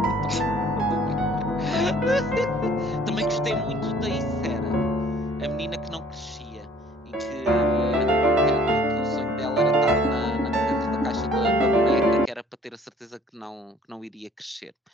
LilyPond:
<<
  \new Staff \with { instrumentName = "Grand piano" } { \time 4/4 \key a \phrygian \tempo 4 = 100 \tuplet 3/2 { b''4 a''8~ a''8 gis''4 } fis''4 e''8 b'8 | c''4. d''8 e''4 cis''4 | cis''4 d''2~ d''8 <e' cis''>8 | <f' d''>8. <g' e''>16 <a' f''>16 <f' d''>16 <g' e''>8 <a' f''>4. <f' d''>16 <a' f''>16 |
<a' e''>4 <cis'' a''>4~ <cis'' a''>16 <bes' g''>16 <a' f''>16 <g' e''>16 <f' d''>16 <e' cis''>16 <f' d''>8 | }
  \new Staff \with { instrumentName = "Grand piano" } { \time 4/4 \key a \phrygian gis,,16 d16 <b e'>16 gis,16 d16 gis,16 <b e'>16 d16 gis,,16 gis,16 <b e'>16 d16 gis,16 d16 <b e'>16 gis,16 | a,,16 d16 <a f'>16 a,16 d16 a,16 <a f'>16 d16 a,,16 cis16 <a e'>16 e,16 cis16 e,16 <a e'>16 cis16 | <d, d a f'>1 | d,16 d'16 c'16 d'16 a16 d'16 d16 d'16 a,16 d'16 c'16 d'16 a16 d'16 d16 d'16 |
d,16 cis'16 bes16 cis'16 a16 cis'16 a16 cis'16 d,16 a16 g16 cis'16 a16 cis'16 a16 cis'16 | }
>>